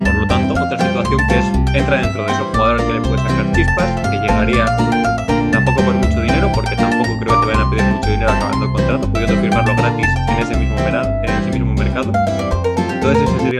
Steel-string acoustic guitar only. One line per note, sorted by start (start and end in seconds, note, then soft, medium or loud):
0.05 0.52 G2 medium
0.30 0.42 E3 medium
0.30 0.43 G3 medium
0.30 0.43 C4 medium
0.30 0.42 E4 loud
0.43 0.55 C4 soft
0.43 0.54 E4 medium
0.55 1.02 F2 medium
0.79 1.03 F3 medium
0.79 1.03 G3 medium
0.79 1.04 C4 loud
0.79 1.04 F4 loud
1.05 1.52 A2 medium
1.29 1.53 F3 medium
1.29 1.53 G3 medium
1.29 1.53 C4 medium
1.29 1.54 F4 loud
1.54 2.01 C3 medium
1.79 2.03 E3 medium
1.79 2.03 G3 medium
1.79 2.03 C4 medium
1.79 2.03 E4 medium
2.05 2.52 G2 medium
2.30 2.53 E3 medium
2.30 2.53 G3 medium
2.30 2.54 C4 medium
2.30 2.54 E4 medium
2.54 3.02 A#2 medium
2.78 3.02 D3 medium
2.78 3.03 A#3 medium
2.78 3.03 D4 medium
2.78 3.03 F4 medium
3.04 3.52 C3 medium
3.29 3.53 E3 medium
3.29 3.53 G3 medium
3.29 3.53 C4 medium
3.29 3.53 E4 medium
3.55 4.02 F2 loud
3.79 4.03 F3 medium
3.79 4.03 A3 medium
3.79 4.03 C4 medium
3.79 4.03 F4 medium
4.05 4.52 C3 medium
4.28 4.52 F3 medium
4.28 4.53 A3 medium
4.28 4.53 C4 medium
4.28 4.53 F4 medium
4.54 5.02 A#2 medium
4.78 5.02 D3 medium
4.78 5.03 A#3 medium
4.78 5.03 D4 medium
4.78 5.03 F4 loud
5.04 5.51 F2 medium
5.28 5.52 D3 medium
5.28 5.53 A#3 medium
5.28 5.53 D4 medium
5.28 5.53 F4 medium
5.53 6.01 C3 medium
5.78 6.02 E3 medium
5.78 6.02 G3 loud
5.78 6.02 C4 loud
5.78 6.03 E4 medium
6.03 6.51 G2 medium
6.28 6.52 E3 medium
6.28 6.53 G3 medium
6.28 6.52 C4 medium
6.28 6.53 E4 loud
6.54 7.01 A#2 medium
6.78 7.02 D3 medium
6.78 7.02 A#3 medium
6.78 7.03 D4 medium
6.78 7.03 F4 loud
7.04 7.52 F2 medium
7.28 7.52 D3 medium
7.28 7.53 A#3 medium
7.28 7.53 D4 medium
7.28 7.53 F4 medium
7.54 8.01 C3 medium
7.78 7.91 E3 medium
7.78 7.91 G3 medium
7.78 7.91 C4 loud
7.78 7.89 E4 medium
7.91 8.03 C4 medium
7.91 8.03 E4 medium
8.03 8.51 G2 medium
8.28 8.40 E3 medium
8.28 8.41 G3 medium
8.28 8.41 C4 medium
8.28 8.40 E4 medium
8.41 8.54 C4 medium
8.41 8.53 E4 medium
8.53 9.01 C3 loud
8.77 8.90 E3 medium
8.77 8.90 G3 medium
8.77 8.91 C4 medium
8.77 8.89 E4 medium
8.90 9.03 C4 soft
8.90 9.02 E4 medium
9.03 9.50 G2 medium
9.27 9.51 E3 medium
9.27 9.52 G3 medium
9.27 9.52 C4 medium
9.27 9.52 E4 medium
9.53 10.01 A#2 medium
9.77 10.02 D3 medium
9.77 10.02 A#3 medium
9.77 10.02 D4 medium
9.77 10.02 F4 loud
10.03 10.51 F2 medium
10.27 10.40 D3 medium
10.27 10.40 A#3 medium
10.27 10.41 D4 medium
10.27 10.39 F4 medium
10.41 10.53 D4 medium
10.41 10.52 F4 medium
10.53 11.01 C3 loud
10.78 10.90 E3 medium
10.78 10.91 G3 medium
10.78 10.91 C4 medium
10.78 10.90 E4 medium
10.91 11.03 C4 soft
10.91 11.02 E4 medium
11.03 11.51 G2 medium
11.27 11.51 E3 medium
11.27 11.52 G3 medium
11.27 11.52 C4 medium
11.27 11.52 E4 medium
11.52 12.00 C3 medium
11.77 11.90 E3 medium
11.77 11.90 G3 loud
11.77 11.90 C4 medium
11.77 11.89 E4 loud
11.90 12.02 C4 soft
11.90 12.02 E4 medium
12.02 12.50 G2 medium
12.27 12.51 E3 medium
12.27 12.51 G3 medium
12.27 12.51 C4 medium
12.27 12.51 E4 loud
12.52 13.00 F2 medium
12.77 12.89 F3 medium
12.77 12.90 G3 medium
12.77 12.90 C4 loud
12.77 12.89 F4 loud
12.90 13.02 C4 soft
12.90 13.01 F4 medium
13.02 13.50 A2 medium
13.27 13.40 F3 medium
13.27 13.40 G3 medium
13.27 13.40 C4 medium
13.27 13.39 F4 medium
13.40 13.51 C4 soft
13.40 13.51 F4 medium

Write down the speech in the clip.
Por lo tanto, otra situación que es, entra dentro de eso, jugador al que le puede sacar chispas, que llegaría tampoco por mucho dinero, porque tampoco creo que te vayan a pedir mucho dinero acabando el contrato, pudiendo firmarlo gratis en ese mismo, en ese mismo mercado. Entonces ese sería